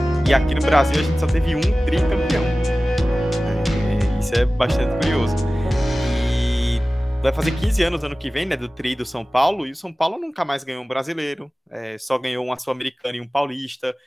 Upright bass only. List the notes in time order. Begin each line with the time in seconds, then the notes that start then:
Already playing: D2
0.26 C#2
0.94 D#2
1.51 muted upright bass stroke
1.64 C#2
2.30 A#1
2.98 A1
3.67 G#1
4.23 muted upright bass stroke
4.36 A1
5.03 F#1
5.71 B1